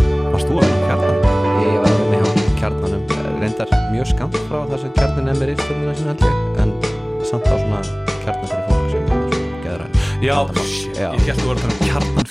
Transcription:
Already playing: five-string banjo D5
0.00 fingered electric bass D2, steel-string acoustic guitar D3 A3 D4 F#4 A4, tonewheel organ F#4 A4 D5, kick, open hi-hat
0.36 steel-string acoustic guitar D4 F#4 A4
0.57 fingered electric bass F#2, steel-string acoustic guitar D3 A3 D4, tonewheel organ F#4 A4, upright piano C#5
0.62 upright piano F#4 D5, steel-string acoustic guitar F#4 A4, tonewheel organ D5, snare, open hi-hat
0.81 upright piano F#4 D5
0.98 steel-string acoustic guitar D4 F#4 A4
1.02 upright piano F#4 D5
1.22 fingered electric bass G2, steel-string acoustic guitar A3 D4 F#4, upright piano D4 B4, tonewheel organ F#4 A4 E5, kick, open hi-hat
1.26 steel-string acoustic guitar A4
1.44 upright piano D4 B4
1.59 steel-string acoustic guitar D4 F#4 A4
1.64 upright piano D4 B4
1.84 fingered electric bass A2, steel-string acoustic guitar D3 A3 D4 F#4 A4, tonewheel organ F#4 A4 D5, upright piano D5, snare, open hi-hat
2.22 steel-string acoustic guitar D4 F#4 A4, snare
2.36 snare
2.47 fingered electric bass D2, steel-string acoustic guitar D3 A3 E4 F#4 A4, kick, closed hi-hat
2.83 steel-string acoustic guitar E4 F#4 A4, closed hi-hat
3.08 steel-string acoustic guitar D3 A3 E4 F#4 A4, cross-stick, closed hi-hat
3.46 steel-string acoustic guitar E4 F#4 A4, closed hi-hat
3.71 fingered electric bass A1, steel-string acoustic guitar A3 E4 F#4 A4, five-string banjo F#5, kick, closed hi-hat
4.07 steel-string acoustic guitar E4 F#4 A4, kick
4.32 steel-string acoustic guitar D3 A3 E4 F#4 A4, cross-stick, closed hi-hat
4.70 steel-string acoustic guitar E4 F#4 A4
4.95 fingered electric bass D2, steel-string acoustic guitar D3 A3 E4 F#4 A4, five-string banjo E5, kick, closed hi-hat
5.33 steel-string acoustic guitar E4 F#4 A4, closed hi-hat
5.57 steel-string acoustic guitar D3 A3 E4 F#4 A4, five-string banjo D5, cross-stick, closed hi-hat
5.95 steel-string acoustic guitar E4 F#4 A4, closed hi-hat
6.19 fingered electric bass A1, steel-string acoustic guitar A3 E4 F#4 A4, five-string banjo B4, kick, closed hi-hat
6.57 steel-string acoustic guitar E4 F#4 A4, kick
6.81 steel-string acoustic guitar D3 A3 E4 F#4 A4, cross-stick, closed hi-hat
7.20 steel-string acoustic guitar E4 F#4 A4
7.41 steel-string acoustic guitar G3 D4, upright piano D#5
7.46 fingered electric bass G1, steel-string acoustic guitar G4 B4, upright piano E5, kick, closed hi-hat
7.82 steel-string acoustic guitar D4 G4 B4, closed hi-hat
8.06 steel-string acoustic guitar G3 D4 G4 B4, cross-stick, closed hi-hat
8.29 upright piano F#5
8.44 steel-string acoustic guitar D4 G4 B4, closed hi-hat
8.50 upright piano E5
8.68 fingered electric bass D2, steel-string acoustic guitar G3 D4 G4 B4, upright piano B4, kick, closed hi-hat
8.92 upright piano A4
9.06 upright piano B3, steel-string acoustic guitar D4 G4 B4, kick
9.11 upright piano G4
9.31 steel-string acoustic guitar G3 D4 G4 B4, cross-stick, closed hi-hat
9.69 steel-string acoustic guitar D4 G4 B4
9.93 fingered electric bass G1, steel-string acoustic guitar G3 D4 G4 B4, kick, closed hi-hat
10.31 steel-string acoustic guitar D4 G4 B4, closed hi-hat
10.55 steel-string acoustic guitar G3 D4 G4 B4, cross-stick, closed hi-hat
10.93 steel-string acoustic guitar D4 G4 B4, closed hi-hat
11.18 fingered electric bass B1, steel-string acoustic guitar G3 D4 G4 B4, kick, snare
11.37 snare
11.54 steel-string acoustic guitar D4 G4 B4, snare
11.69 snare
11.79 fingered electric bass C#2, steel-string acoustic guitar G3 D4 G4 B4, snare
11.99 snare
12.17 steel-string acoustic guitar G4 B4, snare

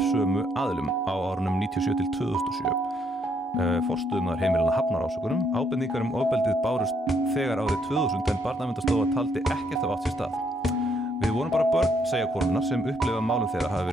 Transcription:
Already playing: steel tongue drum F#5
0.00 steel tongue drum C#4
0.58 steel tongue drum B5
0.88 steel tongue drum F#5
1.48 steel tongue drum G#5
1.76 steel tongue drum C#4
2.35 steel tongue drum B5
2.65 steel tongue drum F#5
3.24 steel tongue drum G#5
3.54 steel tongue drum B3
4.12 steel tongue drum G#5
4.42 steel tongue drum E5
5.31 steel tongue drum B3
5.90 steel tongue drum G#5
6.21 steel tongue drum E5
6.78 steel tongue drum F#5
7.07 steel tongue drum C#4, cajon bass, cajon slap
7.66 steel tongue drum B5, cajon bass, cajon slap
7.96 steel tongue drum F#5, cajon slap
8.28 cajon bass, cajon slap
8.84 steel tongue drum C#4, cajon bass, cajon slap
9.45 steel tongue drum B5, cajon bass, cajon slap
9.76 steel tongue drum F#5, cajon slap
10.05 cajon bass, cajon slap
10.33 steel tongue drum G#5
10.64 steel tongue drum B3, cajon bass, cajon slap
11.23 steel tongue drum G#5, cajon bass, cajon slap
11.52 steel tongue drum E5, cajon slap
11.83 cajon bass, cajon slap
12.12 steel tongue drum F#5
12.41 steel tongue drum C#4, cajon bass, cajon slap
12.56 cajon slap
13.00 steel tongue drum B5, cajon bass, cajon slap
13.29 steel tongue drum F#5
13.60 cajon bass, cajon slap
13.76 cajon bass

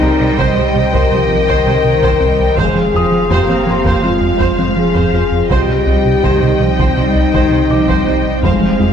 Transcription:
Already playing: sub bass C2, ambient pad D#3 C4 G4 C5, cello section G3, french horn section D#4, viola section C5, violin section D#5 G5, felt piano C6
0.01 analog synth bass C2, double bass section C2, synth arpeggio sound C4, viola section G4, felt piano A#4 A#5
0.21 analog synth bass C3
0.38 analog synth bass C2, double bass section C2, synth arpeggio sound C3, viola section C5, french horn section C5, taiko
0.57 double bass section C2, analog synth bass C3, synth arpeggio sound G3, viola section C5
0.75 double bass section C2, analog synth bass C3, synth arpeggio sound G3, viola section G4
0.93 analog synth bass C2, double bass section C2, synth arpeggio sound C3, french horn section A#4, viola section C5, taiko
1.12 double bass section C2, analog synth bass C3, cello section F3, synth arpeggio sound G3, viola section C5
1.30 analog synth bass C2
1.48 double bass section C2, analog synth bass C2, synth arpeggio sound C3, cello section D#3, viola section C5, taiko
1.66 double bass section C2, analog synth bass C3, synth arpeggio sound G3, viola section C5
1.84 analog synth bass C3, cello section D#3
2.02 analog synth bass C2, double bass section C2, synth arpeggio sound C3, viola section C5, taiko
2.20 analog synth bass C2, double bass section C2, cello section G3, synth arpeggio sound C4, viola section C5
2.39 analog synth bass C2
2.57 sub bass F1, analog synth bass F2, double bass section F2, ambient pad F3 F4, synth arpeggio sound F3, cello section G#3, french horn section G#4, viola section C5, violin section F5, taiko
2.76 analog synth bass F3
2.94 analog synth bass F2, double bass section F2, cello section F3, synth arpeggio sound F4, viola section G#4, felt piano D#6
3.12 analog synth bass F3
3.30 analog synth bass F2, double bass section F2, synth arpeggio sound F3, cello section A#3, french horn section G4, viola section C5, taiko
3.49 double bass section F2, analog synth bass F3, synth arpeggio sound C4, viola section C5
3.67 double bass section F2, analog synth bass F3, synth arpeggio sound C4, viola section G#4, felt piano C6
3.85 analog synth bass F2, double bass section F2, synth arpeggio sound F3, viola section C5, taiko
4.02 double bass section F2, analog synth bass F3, cello section G#3, synth arpeggio sound C4, french horn section F4, viola section C5
4.21 analog synth bass F2
4.39 analog synth bass F2, double bass section F2, synth arpeggio sound F3, viola section C5, taiko
4.58 double bass section F2, analog synth bass F3, synth arpeggio sound C4, viola section C5
4.77 analog synth bass F3, cello section F3, french horn section G#4
4.95 analog synth bass F2, double bass section F2, synth arpeggio sound F3, viola section C5, taiko
5.13 analog synth bass F2, double bass section F2, synth arpeggio sound F4, viola section C5
5.32 analog synth bass F2
5.50 analog synth bass C2, sub bass C2, double bass section C2, synth arpeggio sound C3, cello section G3, ambient pad G3 C4 D#4 C5, french horn section G4, viola section C5, violin section D#5 G5, taiko
5.69 analog synth bass C3
5.86 analog synth bass C2, double bass section C2, synth arpeggio sound C4, viola section G4
6.05 analog synth bass C3
6.23 analog synth bass C2, double bass section C2, synth arpeggio sound C3, cello section D#3, viola section C5, taiko
6.41 double bass section C2, analog synth bass C3, synth arpeggio sound G3, viola section C5
6.60 double bass section C2, analog synth bass C3, cello section F3, synth arpeggio sound G3, viola section G4
6.78 analog synth bass C2, double bass section C2, synth arpeggio sound C3, viola section C5, taiko
6.96 double bass section C2, analog synth bass C3, synth arpeggio sound G3, cello section G3, french horn section D#4, viola section C5
7.15 analog synth bass C2
7.33 analog synth bass C2, double bass section C2, synth arpeggio sound C3, cello section D#3, viola section C5, taiko
7.50 double bass section C2, analog synth bass C3, synth arpeggio sound G3, viola section C5
7.70 analog synth bass C3, cello section F3, felt piano D6
7.88 analog synth bass C2, double bass section C2, synth arpeggio sound C3, viola section C5, taiko
8.07 analog synth bass C2, double bass section C2, cello section G3, synth arpeggio sound C4, viola section C5
8.25 analog synth bass C2
8.43 sub bass F1, analog synth bass F2, double bass section F2, synth arpeggio sound F3, ambient pad F3 F4, french horn section G#3, cello section G#3, viola section C5, violin section F5, taiko
8.61 analog synth bass F3
8.80 analog synth bass F2, double bass section F2, synth arpeggio sound F4, viola section G#4

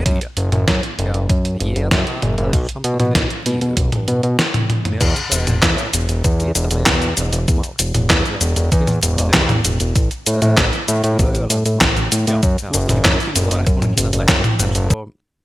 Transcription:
0.06 analog synth bass F#2, kick, closed hi-hat
0.21 closed hi-hat
0.37 analog synth bass F#1, closed hi-hat
0.52 analog synth bass F#1, closed hi-hat, mid tom
0.68 analog synth bass F#2, kick, snare, closed hi-hat
0.83 closed hi-hat
0.99 analog synth bass F#1, closed hi-hat
1.14 analog synth bass F#1, closed hi-hat
1.29 analog synth bass F#2, kick, closed hi-hat
1.45 closed hi-hat
1.60 analog synth bass F#1, closed hi-hat
1.76 analog synth bass F#1, closed hi-hat
1.91 analog synth bass F#2, kick, snare, closed hi-hat
2.07 closed hi-hat
2.22 analog synth bass F#1, closed hi-hat, mid tom
2.38 analog synth bass F#1, closed hi-hat
2.53 analog synth bass B1, kick, closed hi-hat
2.69 closed hi-hat
2.84 analog synth bass B2, closed hi-hat
3.00 analog synth bass B2, closed hi-hat, mid tom
3.15 analog synth bass B1, kick, snare, closed hi-hat
3.30 closed hi-hat
3.46 analog synth bass B2, closed hi-hat
3.61 analog synth bass B2, closed hi-hat
3.77 analog synth bass B1, kick, closed hi-hat
3.92 closed hi-hat, mid tom
4.08 analog synth bass B2, closed hi-hat
4.23 analog synth bass B2, closed hi-hat
4.39 snare, closed hi-hat
4.54 closed hi-hat, mid tom, high tom
4.70 closed hi-hat, mid tom
4.85 closed hi-hat, mid tom
5.01 analog synth bass E2, kick, closed hi-hat, crash, shaker
5.16 closed hi-hat, shaker
5.32 analog synth bass E1, closed hi-hat, shaker
5.47 analog synth bass E1, closed hi-hat, mid tom, shaker
5.63 analog synth bass E2, kick, snare, clap, closed hi-hat, shaker
5.78 closed hi-hat, shaker
5.93 analog synth bass E1, closed hi-hat, shaker
6.09 analog synth bass E1, closed hi-hat, shaker
6.24 analog synth bass E2, kick, closed hi-hat, shaker
6.40 closed hi-hat, shaker
6.55 analog synth bass E1, closed hi-hat, shaker
6.71 analog synth bass E1, closed hi-hat, shaker
6.86 analog synth bass E2, kick, snare, clap, closed hi-hat, shaker
7.02 closed hi-hat, shaker
7.17 analog synth bass E1, closed hi-hat, shaker
7.33 analog synth bass E1, closed hi-hat, shaker
7.48 analog synth bass E2, kick, closed hi-hat, shaker
7.63 closed hi-hat, shaker
7.79 analog synth bass E1, closed hi-hat, shaker
7.94 analog synth bass E1, closed hi-hat, mid tom, shaker
8.10 analog synth bass E2, kick, snare, clap, closed hi-hat, shaker
8.25 closed hi-hat, shaker
8.41 analog synth bass E1, closed hi-hat, shaker
8.56 analog synth bass E1, closed hi-hat, shaker
8.72 analog synth bass E2, kick, closed hi-hat, shaker
8.87 closed hi-hat, mid tom, shaker
9.03 analog synth bass E1, closed hi-hat, shaker
9.18 analog synth bass E1, closed hi-hat, shaker
9.34 analog synth bass E2, kick, snare, clap, closed hi-hat, shaker
9.49 closed hi-hat, mid tom, shaker
9.65 analog synth bass E1, closed hi-hat, shaker
9.80 analog synth bass E1, closed hi-hat, shaker
9.96 analog synth bass A1, kick, closed hi-hat, shaker
10.11 closed hi-hat, shaker
10.26 analog synth bass A2, closed hi-hat, shaker
10.42 analog synth bass A2, closed hi-hat, mid tom, shaker
10.57 analog synth bass A1, kick, snare, clap, closed hi-hat, shaker
10.73 closed hi-hat, shaker
10.88 analog synth bass A2, closed hi-hat, shaker
11.04 analog synth bass A2, closed hi-hat, shaker
11.19 analog synth bass A1, kick, closed hi-hat, shaker
11.35 closed hi-hat, shaker
11.50 analog synth bass A2, closed hi-hat, shaker
11.66 analog synth bass A2, closed hi-hat, shaker
11.81 analog synth bass A1, kick, snare, clap, closed hi-hat, shaker
11.97 closed hi-hat, shaker
12.12 analog synth bass A2, closed hi-hat, shaker
12.27 analog synth bass A2, closed hi-hat, shaker
12.43 analog synth bass F#2, kick, closed hi-hat, shaker
12.58 closed hi-hat, shaker
12.74 analog synth bass F#1, closed hi-hat, shaker
12.89 analog synth bass F#1, closed hi-hat, mid tom, shaker
13.05 analog synth bass F#2, kick, snare, clap, closed hi-hat, shaker
13.20 closed hi-hat, shaker
13.36 analog synth bass F#1, closed hi-hat, shaker
13.51 analog synth bass F#1, closed hi-hat, shaker
13.67 analog synth bass F#2, kick, closed hi-hat, shaker
13.82 closed hi-hat, mid tom, shaker
13.98 analog synth bass F#1, closed hi-hat, shaker
14.13 analog synth bass F#1, closed hi-hat, shaker
14.28 analog synth bass F#2, kick, snare, clap, closed hi-hat, shaker
14.44 closed hi-hat, mid tom, shaker
14.59 analog synth bass F#1, closed hi-hat, shaker
14.75 analog synth bass F#1, closed hi-hat, shaker
14.90 analog synth bass E2, kick, closed hi-hat, shaker

